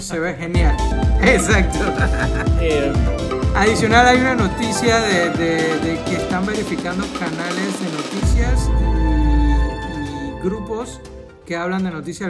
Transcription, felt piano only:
0.54 C4 E4 G4 A4 E5
0.78 C4 E4 G4 A4 E5
0.91 C4 E4 G4 A4 E5
1.02 C4 E4 G4 A4 E5
1.26 C4 E4 G4 A4 E5
1.50 C4 E4 G4 A4 E5
1.74 C4 E4 G4 A4 A5
1.87 C4 E4 G4 A4 E5
1.99 C4 E4 G4 A4 E5
2.22 C4 E4 G4 A4 E5
2.47 C4 E4 F4 E5
2.70 C4 E4 F4 A4 E5
2.83 C4 E4 F4 A4 E5
2.94 C4 E4 F4 A4 E5
3.19 C4 E4 F4 A4 E5
3.42 C4 E4 F4 A4 E5
3.66 C4 E4 F4 A4 G5
3.79 C4 E4 F4 A4 E5
3.90 C4 E4 F4 A4 E5
4.14 C4 E4 F4 A4 E5
4.38 B3 D4 F4 G4 D5
4.62 B3 D4 F4 G4 D5
4.75 B3 D4 F4 G4 D5
4.86 B3 D4 F4 G4 D5
5.10 B3 D4 F4 G4 D5
5.34 B3 D4 F4 G4 D5
5.58 B3 D4 F4 G4 F5
5.71 B3 D4 F4 G4 D5
5.82 B3 D4 F4 G4 D5
6.06 B3 D4 F4 G4 D5
8.22 C4 E4 G4 A4 E5

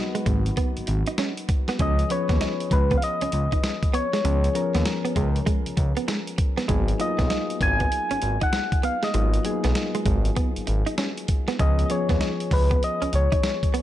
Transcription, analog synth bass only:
0.27 G#1
0.77 G#1
0.88 G#1
1.80 C#2
2.30 D#2
2.71 C#2
3.22 C#2
3.33 C#2
4.25 C#2
4.75 D#2
5.16 C#2
5.67 C#2
5.78 C#2
6.69 G#1
7.19 B1
7.61 G#1
8.11 G#1
8.22 G#1
9.15 G#1
9.65 B1
10.06 G#1
10.57 G#1
10.68 G#1
11.60 C#2
12.09 D#2
12.51 C#2
13.02 C#2
13.13 C#2

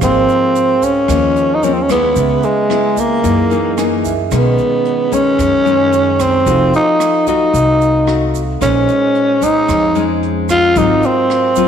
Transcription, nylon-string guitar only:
0.01 G#2 F3 A#3 C4
1.08 D#3 F3 A#3
1.63 F3 A#3 C4
1.89 G#3 B3 E4
2.17 C#3
2.69 G#3 B3 E4
3.23 F#2 E3 A#3 D#4
3.50 E3 A#3 D#4
3.77 E3 A#3 D#4
4.31 B2 D#3 G#3 C#4
5.12 D#3 G#3 C#4
5.39 F#2
5.65 D#3 G#3 C#4
6.46 F3 A3 D#4 F#4
7.27 A3 D#4 F#4
7.54 C3
8.07 A3 D#4 F#4
8.61 A#2 G#3 C#4 D#4
9.41 G#3 C#4 D#4
9.67 F3
9.95 G#3 C#4 D#4
10.76 G#2 F#3 C4 F4
11.57 F#3 C4 F4

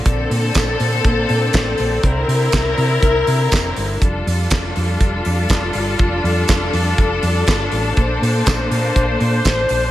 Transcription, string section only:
Already playing: D3
0.06 A#3 C4 A4
2.03 E4 A#4
4.01 G3 D4 F4 A4
7.97 A#3 C5

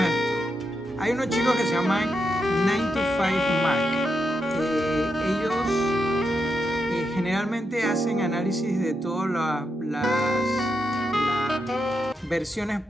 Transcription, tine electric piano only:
Already playing: A#2 C4 D4 F4 G#4
1.29 D#3 A#3 C#4 F4 G4
3.46 D#3 A#3 C#4 F4 G4
5.64 D#3 A#3 C#4 F4 G4
7.82 D#3 A#3 C#4 F4 G4
10.01 G#2 A#3 C4 D#4 F#4

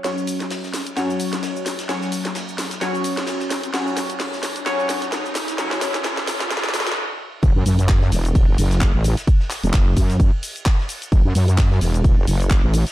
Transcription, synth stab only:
0.04 F#3 C#4 C#5
0.97 F#3 C#4 C#5
1.89 F#3 C#4 C#5
2.81 F#3 C#4 C#5
3.74 F#3 C#4 C#5
4.66 F#3 C#4 C#5
5.58 F#3 C#4 C#5

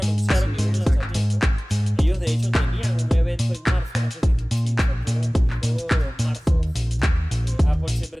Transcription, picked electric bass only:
0.02 G#2
0.30 G#1
0.58 G#2
0.86 G#1
1.15 G#2
1.43 G#1
1.71 G#2
1.99 A#1
2.27 A#2
2.55 A#1
2.83 A#2
3.11 A#1
3.40 A#2
3.55 muted picked electric bass stroke
3.67 A#1
3.95 A#2
4.23 A#1
4.51 A#2
4.79 A#1
5.07 A#2
5.35 A#1
5.63 A#2
5.79 muted picked electric bass stroke
5.91 A#1
6.19 A#2
6.47 D#2
6.75 A#1
7.03 D#2
7.31 A#1
7.59 D#2
7.87 A#1
8.03 muted picked electric bass stroke

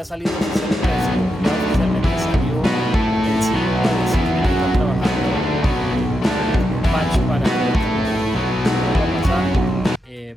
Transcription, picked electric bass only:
0.84 B1
1.14 B1
1.45 D2
1.74 B1
2.04 E2
2.34 B1
2.64 B2
2.93 A2
3.54 B1
4.15 E2
4.44 F#2
4.74 B1
5.03 B1
5.34 D2
5.65 B1
5.94 B1
6.24 D2
6.55 B1
6.85 E2
7.15 B1
7.44 B2
7.75 A2
8.35 B1
8.96 E2
9.25 F#2
9.55 B1
9.85 B1

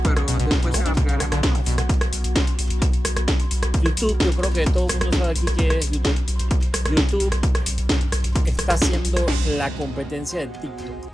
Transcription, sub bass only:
0.28 B1
0.40 B1
0.74 B1
0.86 B1
1.20 B1
1.32 B1
1.66 B1
1.78 B1
2.12 B1
2.24 B1
2.59 B1
2.70 B1
3.05 B1
3.16 B1
3.51 B1
3.63 B1
3.97 B1
4.09 B1
4.43 B1
4.55 B1
4.89 B1
5.01 B1
5.36 B1
5.47 B1
5.82 B1
5.93 B1
6.28 B1
6.39 B1
6.74 B1
6.85 B1
7.20 B1
7.32 B1
7.66 B1
7.78 B1
8.12 B1
8.24 B1
8.58 B1
8.70 B1
9.05 B1
9.16 B1
9.28 B1

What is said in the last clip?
pero después se la ampliaremos más. YouTube, yo creo que todo el mundo sabe aquí qué es YouTube. YouTube está haciendo la competencia de TikTok.